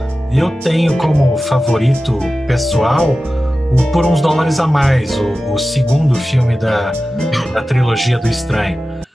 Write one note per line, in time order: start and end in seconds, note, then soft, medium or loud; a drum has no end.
0.00 0.32 C2 medium
0.00 0.86 C3 medium
0.00 0.32 A#3 medium
0.00 0.32 E4 medium
0.00 0.85 E4 soft
0.00 0.32 A4 medium
0.00 0.86 A4 soft
0.00 0.89 D5 medium
0.00 0.58 E5 medium
0.09 shaker soft
0.36 0.60 G2 medium
0.36 0.84 A#3 medium
0.36 0.84 E4 soft
0.36 0.85 A4 medium
0.61 1.18 C5 medium
0.61 shaker medium
0.85 1.12 F2 medium
0.85 1.91 F3 soft
0.85 1.41 A3 medium
0.85 2.93 G4 soft
0.85 2.94 A4 soft
0.85 shaker medium
0.89 1.41 E4 medium
0.89 1.41 G4 medium
0.89 2.95 C5 soft
0.89 2.96 E5 soft
1.14 1.89 F2 medium
1.14 1.70 D5 medium
1.14 shaker soft
1.42 shaker medium
1.67 2.15 A3 medium
1.67 2.15 E4 medium
1.67 2.16 G4 medium
1.67 2.50 E5 medium
1.67 shaker medium
1.93 2.68 C2 medium
1.93 2.96 C3 medium
1.93 shaker medium
2.20 2.68 A3 medium
2.20 2.68 E4 medium
2.20 2.69 G4 medium
2.20 shaker soft
2.48 3.01 D5 medium
2.72 3.00 F2 medium
2.72 3.73 D#3 medium
2.72 3.74 A#3 medium
2.72 3.74 D4 medium
2.72 shaker medium
2.95 4.01 C3 medium
2.95 4.00 G4 soft
2.95 4.01 A#4 soft
2.95 shaker medium
2.99 3.23 C2 medium
2.99 4.03 D#4 soft
2.99 3.54 C5 medium
2.99 4.02 D5 soft
3.25 3.99 C2 medium
3.25 shaker soft
3.53 3.76 A#4 medium
3.77 4.26 C4 medium
3.77 4.26 D#4 medium
3.77 4.26 A4 medium
3.77 4.06 D5 medium
3.77 shaker medium
4.02 4.78 F2 medium
4.02 5.06 F3 medium
4.02 5.05 G4 soft
4.02 5.06 A4 soft
4.02 5.07 C5 soft
4.02 4.53 F5 medium
4.02 shaker medium
4.08 5.08 D#5 medium
4.30 5.05 C4 medium
4.30 5.05 D#4 medium
4.30 5.05 A4 medium
4.30 shaker soft
4.56 shaker medium
4.82 5.10 F2 loud
4.82 5.38 C5 medium
4.82 shaker medium
5.06 5.33 A#1 medium
5.06 6.11 A#3 medium
5.06 6.10 D4 medium
5.06 6.36 F4 soft
5.06 6.37 A4 soft
5.06 6.10 A4 medium
5.06 6.10 C5 medium
5.06 shaker medium
5.10 6.38 C5 soft
5.10 6.39 D5 soft
5.34 6.09 A#1 medium
5.34 5.85 D5 medium
5.34 shaker soft
5.62 shaker medium
5.88 6.70 E5 medium
5.88 shaker medium
6.14 6.88 F2 medium
6.14 7.16 F3 medium
6.14 6.47 D4 medium
6.14 6.48 A4 medium
6.14 6.48 C5 medium
6.14 shaker medium
6.40 7.19 F4 soft
6.40 7.19 A4 soft
6.40 7.19 C5 soft
6.40 7.20 D5 soft
6.40 shaker soft
6.67 7.17 D4 medium
6.67 7.17 A4 soft
6.67 7.17 C5 medium
6.67 7.21 D5 medium
6.93 7.19 A#1 medium
6.93 shaker medium
7.18 7.43 E2 medium
7.18 8.21 E3 medium
7.18 7.40 D4 medium
7.18 8.73 G#4 soft
7.18 7.41 G#4 medium
7.18 7.41 C5 medium
7.18 8.74 C5 soft
7.18 7.69 C5 medium
7.18 8.75 D5 soft
7.18 shaker medium
7.44 8.19 E2 medium
7.44 8.46 D4 medium
7.44 8.46 G#4 medium
7.44 8.46 C5 medium
7.44 shaker soft
7.73 7.97 G5 medium
7.98 8.25 F5 medium
7.98 shaker medium
8.23 8.98 C2 medium
8.23 9.04 E3 medium
8.23 8.73 E5 medium
8.23 shaker medium
8.50 9.04 D4 medium
8.50 9.04 G#4 medium
8.50 9.04 C5 medium
8.50 shaker soft
8.76 9.04 G#4 soft
8.76 9.04 C5 soft
8.76 9.04 E5 soft
9.01 9.04 E2 medium